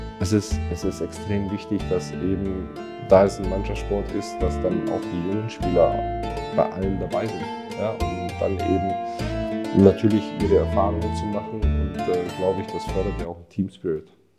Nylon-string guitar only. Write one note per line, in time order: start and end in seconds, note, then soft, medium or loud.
0.00 0.19 A3 medium
0.20 0.50 E4 soft
0.51 0.82 A3 soft
0.82 1.14 E4 soft
1.17 1.47 A3 soft
1.49 1.79 E4 soft
1.79 2.44 D3 medium
2.13 2.43 A3 soft
2.45 2.76 D3 soft
2.78 3.09 A3 soft
3.11 3.43 D3 soft
3.45 3.76 A3 soft
3.77 4.08 D3 soft
4.10 4.40 A3 soft
4.41 5.01 D3 medium
4.71 5.00 A3 soft
5.02 5.31 D3 medium
5.32 5.60 A3 soft
5.63 5.91 D3 soft
5.92 6.21 A3 soft
6.23 6.52 D3 soft
6.52 6.81 A3 soft
6.82 7.09 A#3 medium
7.11 7.39 A#3 medium
7.40 7.69 A#3 medium
7.70 7.99 A#3 medium
8.00 8.28 A#3 medium
8.30 8.59 A#3 medium
8.60 8.88 A#3 medium
8.89 9.19 A#3 medium
9.21 9.50 A3 medium
9.51 9.80 A3 medium
9.82 10.09 A3 medium
10.11 10.39 A3 medium
10.40 10.70 A3 medium
10.72 11.00 A3 medium
11.01 11.31 A3 soft
11.32 11.62 A3 medium
11.62 12.25 D3 medium
11.94 12.24 A3 medium
12.26 12.55 D3 medium
12.58 12.87 A3 soft
12.88 13.18 D3 soft
13.20 13.27 A3 soft